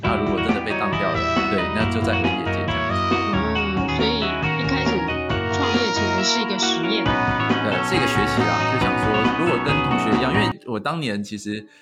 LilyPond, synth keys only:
\new Staff \with { instrumentName = "Synth keys" } { \time 4/4 \key fis \mixolydian \tempo 4 = 137 <g e' fis'>8 <g e' fis'>8 <g e' fis'>8 <g e' fis'>8 <g e' fis'>8 <g e' fis'>8 <g e' fis'>8 <g e' fis'>8 | <ais e' fis'>8 <ais e' fis'>8 <ais e' fis'>8 <ais e' fis'>8 <ais e' fis'>8 <ais e' fis'>8 <ais e' fis'>8 <cis' dis' fis'>8~ | <cis' dis' fis'>8 <cis' dis' fis'>8 <cis' dis' fis'>8 <cis' dis' fis'>8 <cis' dis' fis'>8 <cis' dis' fis'>8 <cis' dis' fis'>8 <cis' dis' fis'>8 | <ais e' fis'>8 <ais e' fis'>8 <ais e' fis'>8 <ais e' fis'>8 <ais e' fis'>8 <ais e' fis'>8 <ais e' fis'>8 <ais e' fis'>8 |
\key b \mixolydian <b cis' dis' fis'>8 <b cis' dis' fis'>8 <b cis' dis' fis'>8 <b cis' dis' fis'>8 <b cis' dis' fis'>8 <b cis' dis' fis'>8 <b cis' dis' fis'>8 <b cis' dis' fis'>8 | <b cis' dis' fis'>8 <b cis' dis' fis'>8 <b cis' dis' fis'>8 <b cis' dis' fis'>8 <b cis' dis' fis'>8 <b cis' dis' fis'>8 <b cis' dis' fis'>8 <b cis' dis' fis'>8 | }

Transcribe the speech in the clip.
那如果真的被当掉了，对，那就再回业界这样子。嗯，所以一开始创业其实是一个实验，呃，是一个学习啦。就想说，如果跟同学一样，因为我当年其实